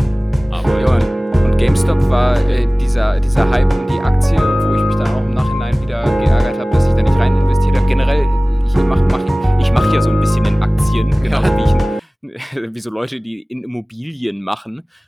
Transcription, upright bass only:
0, 0, Header, 1, 2, 480
1, 0, Start_track
1, 0, Tempo, 674157
1, 1195, Time_signature, 4, 2, 24, 8
1, 8540, End_track
2, 0, Start_track
2, 0, Title_t, "Upright bass"
2, 0, Program_c, 0, 32
2, 0, Note_on_c, 0, 32, 104
2, 586, Note_off_c, 0, 32, 0
2, 620, Note_on_c, 0, 29, 94
2, 707, Note_off_c, 0, 29, 0
2, 956, Note_on_c, 0, 29, 93
2, 1167, Note_off_c, 0, 29, 0
2, 1198, Note_on_c, 0, 30, 113
2, 2506, Note_off_c, 0, 30, 0
2, 2537, Note_on_c, 0, 29, 95
2, 2625, Note_off_c, 0, 29, 0
2, 2881, Note_on_c, 0, 30, 97
2, 3090, Note_off_c, 0, 30, 0
2, 3117, Note_on_c, 0, 32, 102
2, 4426, Note_off_c, 0, 32, 0
2, 4458, Note_on_c, 0, 29, 99
2, 4546, Note_off_c, 0, 29, 0
2, 4795, Note_on_c, 0, 29, 94
2, 5007, Note_off_c, 0, 29, 0
2, 5037, Note_on_c, 0, 30, 115
2, 6346, Note_off_c, 0, 30, 0
2, 6378, Note_on_c, 0, 29, 95
2, 6466, Note_off_c, 0, 29, 0
2, 6720, Note_on_c, 0, 30, 99
2, 6930, Note_off_c, 0, 30, 0
2, 6957, Note_on_c, 0, 32, 109
2, 8265, Note_off_c, 0, 32, 0
2, 8300, Note_on_c, 0, 29, 91
2, 8387, Note_off_c, 0, 29, 0
2, 8540, End_track
0, 0, End_of_file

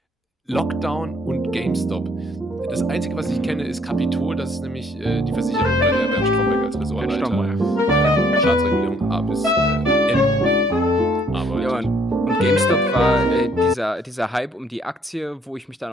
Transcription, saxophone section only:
0, 0, Header, 1, 2, 480
1, 0, Start_track
1, 0, Key_signature, -2, "major"
1, 0, Tempo, 282885
1, 881, Time_signature, 4, 2, 24, 8
1, 23321, End_track
2, 0, Start_track
2, 0, Title_t, "Saxophone section"
2, 0, Program_c, 0, 65
2, 9410, Note_on_c, 0, 69, 72
2, 9552, Note_off_c, 0, 69, 0
2, 9598, Note_on_c, 0, 72, 86
2, 9842, Note_off_c, 0, 72, 0
2, 9867, Note_on_c, 0, 74, 88
2, 10020, Note_off_c, 0, 74, 0
2, 10051, Note_on_c, 0, 72, 75
2, 10291, Note_off_c, 0, 72, 0
2, 10345, Note_on_c, 0, 72, 84
2, 10499, Note_off_c, 0, 72, 0
2, 10539, Note_on_c, 0, 67, 69
2, 11221, Note_off_c, 0, 67, 0
2, 13175, Note_on_c, 0, 70, 65
2, 13353, Note_off_c, 0, 70, 0
2, 13373, Note_on_c, 0, 74, 93
2, 13631, Note_off_c, 0, 74, 0
2, 13660, Note_on_c, 0, 75, 85
2, 13836, Note_off_c, 0, 75, 0
2, 13847, Note_on_c, 0, 74, 83
2, 14124, Note_off_c, 0, 74, 0
2, 14144, Note_on_c, 0, 74, 86
2, 14228, Note_off_c, 0, 74, 0
2, 14314, Note_on_c, 0, 71, 72
2, 15028, Note_off_c, 0, 71, 0
2, 16035, Note_on_c, 0, 76, 87
2, 16487, Note_off_c, 0, 76, 0
2, 16717, Note_on_c, 0, 74, 81
2, 17166, Note_off_c, 0, 74, 0
2, 17212, Note_on_c, 0, 73, 79
2, 17655, Note_off_c, 0, 73, 0
2, 17720, Note_on_c, 0, 74, 79
2, 18150, Note_off_c, 0, 74, 0
2, 18195, Note_on_c, 0, 69, 64
2, 19073, Note_off_c, 0, 69, 0
2, 20869, Note_on_c, 0, 69, 69
2, 21042, Note_off_c, 0, 69, 0
2, 21044, Note_on_c, 0, 71, 91
2, 21324, Note_on_c, 0, 72, 90
2, 21327, Note_off_c, 0, 71, 0
2, 21508, Note_off_c, 0, 72, 0
2, 21540, Note_on_c, 0, 74, 81
2, 21815, Note_off_c, 0, 74, 0
2, 21833, Note_on_c, 0, 71, 72
2, 22016, Note_off_c, 0, 71, 0
2, 22052, Note_on_c, 0, 70, 83
2, 22739, Note_off_c, 0, 70, 0
2, 23009, Note_on_c, 0, 69, 69
2, 23321, Note_off_c, 0, 69, 0
2, 23321, End_track
0, 0, End_of_file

